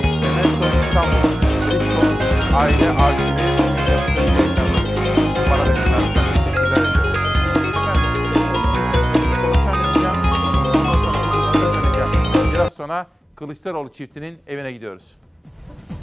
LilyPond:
<<
  \new Staff \with { instrumentName = "Glockenspiel" } { \time 4/4 \key des \major \tempo 4 = 151 r1 | r1 | r1 | r1 |
r8 f'''4. ees'''4. des'''8~ | des'''4 bes''8 ces'''2 r8 | r8 ees'''4 r8 des'''4. c'''8 | c'''8 ees'''2 r4. | }
  \new Staff \with { instrumentName = "Clean electric guitar" } { \time 4/4 \key des \major aes'16 bes'16 des''16 ges'16 bes'16 des''16 ees''16 c''16 des''16 bes'16 c''16 ees''16 c''16 des''16 bes'16 c''16 | bes'16 c''16 aes'16 c''16 ees''16 aes'16 c''16 aes'16 bes'16 c''16 bes'16 ges'16 aes'16 bes'16 ees''16 aes'16 | aes'16 bes'16 des''16 aes'16 c''16 des''16 ees''16 c''16 des''16 bes'16 c''16 ees''16 c''16 des''16 bes'16 c''16 | bes'16 c''16 aes'16 c''16 ees''16 aes'16 c''16 aes'16 bes'16 c''16 bes'16 ges'16 aes'16 bes'16 ees''16 aes'16 |
f''16 bes'16 c''16 des''16 f''16 ees''16 des''16 aes'16 bes'16 ees''16 ees''16 c''16 bes'16 ges'16 aes'16 bes'16 | des''16 bes'16 aes'16 bes'16 f''16 des''16 bes'16 des''16 ces''16 aes'16 ces''16 ees''16 des''16 bes'16 ces''16 ces''16 | f''16 bes'16 c''16 des''16 f''16 ees''16 des''16 aes'16 bes'16 des''16 des''16 c''16 bes'16 ges'16 aes'16 bes'16 | c''16 bes'16 aes'16 bes'16 f''16 c''16 bes'16 des''16 c''16 aes'16 c''16 ees''16 c''16 bes'16 c''16 c''16 | }
  \new Staff \with { instrumentName = "Clean electric guitar" } { \time 4/4 \key des \major << { r8 f'4 f'8 des''8 bes'4 r8 | ges'4 ges'8 c''8 bes'4. r8 | f'4 f'8 c''8 aes'4 f'8 r8 | r8 f'4 f'8 c''8 ges'4 f'8 |
r8 aes'16 bes'16 ees'16 f'16 r8 aes'8 f'4. | <bes des' f' aes'>8 f'4. <ges ees' ges' aes'>8 ges'8 ees'8 ges'8 | r8 ees'16 f'16 c'8 f'2 r8 | f'8 c'8 ees'16 f'4.~ f'16 c'8 r8 | } \\ { ees4 ges2 ges8 aes,8~ | aes,8 c'2 bes,8 c8 des8~ | des8 des'2 des'4 des8 | aes,4 c'2 c'4 |
ges4. ges4. ges8 aes8 | bes,4 aes,8 bes,8 ces4. ges8 | des4. aes4 c8 bes,8 aes,8~ | aes,4 aes4. ees4 aes,8 | } >> }
  \new Staff \with { instrumentName = "Overdriven electric guitar" } { \time 4/4 \key des \major r8 <ees ges bes ees'>8 r8 <ees ges bes ees'>8 r8 <ees ges bes ees'>8 r8 <ees ges c' ees'>8 | r8 <ees ges c' ees'>8 r8 <ees ges c' ees'>8 r8 <ees ges c' ees'>8 r8 <des aes des' f'>8 | r8 <des aes des' f'>8 r8 <des aes des' f'>8 r8 <des aes des' f'>8 r8 <des aes des' f'>8 | r8 <ees ges c' ges'>8 r8 <ees ges c' ges'>8 r8 <ees ges c' ges'>8 r8 <ees ges c' ges'>8 |
r1 | r1 | r1 | r1 | }
  \new Staff \with { instrumentName = "Fingered electric bass" } { \clef bass \time 4/4 \key des \major ees,4.~ ees,16 ees,16 r16 ees,16 ees,16 bes,,8. aes,,8~ | aes,,4. aes,,16 aes,,8 ees,8 aes,,8. des,16 r16 | des,4.~ des,16 des,16 r16 des,16 des,16 f,8. f,8 | aes,,4. aes,,16 aes,,8 ees,16 bes,,8 aes,,8 ges,,8 |
ges,,4. ges,,4 ges,,4 ges,,8 | bes,,4.~ bes,,16 aes,,16 ces,8 ces,8. ces,8. | des,4. f,4 des,4 aes,,8 | aes,,4.~ aes,,16 aes,,8. bes,,8 aes,,8 ges,,8 | }
  \new DrumStaff \with { instrumentName = "Drums" } \drummode { \time 4/4 <hh bd>8 hh8 <hh sn>16 sn16 hh16 bd16 hh16 bd16 hh16 <bd sn>16 <hh sn>8 <hh bd>8 | hh8 hh8 <hh sn>8 hh16 bd16 hh16 <bd sn>16 hh16 bd16 <hh sn>8 <hh bd>8 | hh8 hh8 <hh sn>16 sn16 hh16 bd16 hh16 bd16 hh16 bd16 <hh sn>8 <hh bd>16 bd16 | <hh bd>8 hh8 <hh sn>8 hh16 bd16 hh16 bd16 hh16 bd16 sn8 bd8 |
<bd cymr>16 sn16 cymr8 <cymr sn>8 <bd cymr>8 cymr8 <bd cymr>16 sn16 <cymr sn>8 cymr8 | <bd cymr>8 cymr8 <cymr sn>8 cymr16 bd16 cymr8 <bd cymr>8 <cymr sn>16 bd16 cymr8 | <bd cymr>8 cymr8 <cymr sn>8 cymr16 bd16 cymr16 sn16 <bd cymr>8 <cymr sn>8 <bd cymr>8 | cymr8 cymr8 <cymr sn>8 cymr16 bd16 cymr16 sn16 <bd cymr sn>8 <cymr sn>16 bd16 cymr8 | }
>>